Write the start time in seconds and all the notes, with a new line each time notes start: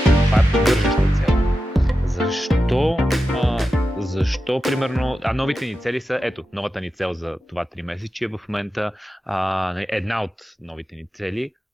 Already playing: downlifter
0.06 G1 A#3 D4 G4 A#4, kick
0.37 kick
0.53 A1 A#3 D4 G4 A#4
0.67 cross-stick, snare
0.84 A#3 D4 G4 A#4
0.97 G1
1.28 F1 A3 C4 F4 A4, kick
1.76 F1, kick
1.89 cross-stick
2.20 A3 C4 F4 A4
2.50 A#1 C4 D4 F4 A#4, kick
2.98 C2 C4 D4 F4 A#4
3.12 cross-stick, snare
3.29 C4 D4 F4 A#4
3.43 A#1, kick
3.59 snare
3.73 C4 D4 F4 A4, kick
4.21 kick
4.34 cross-stick
4.65 C4 D4 F4 A4, cross-stick, snare
4.95 A#3 D4 G4 A#4, kick
5.26 kick
5.43 A#3 D4 G4 A#4
5.57 cross-stick, snare
5.74 A#3 D4 G4 A#4
6.18 A3 C4 F4 A4
7.10 A3 C4 F4 A4
7.40 C4 D4 F4 A#4
7.88 C4 D4 F4 A#4
8.02 cross-stick, snare
8.19 C4 D4 F4 A#4
8.49 snare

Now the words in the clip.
Това е поддържаща цел. Защо а, защо, примерно, а новите ни цели са, ето, новата ни цел за това 3 месече в момента, а, нали, една от новите ни цели,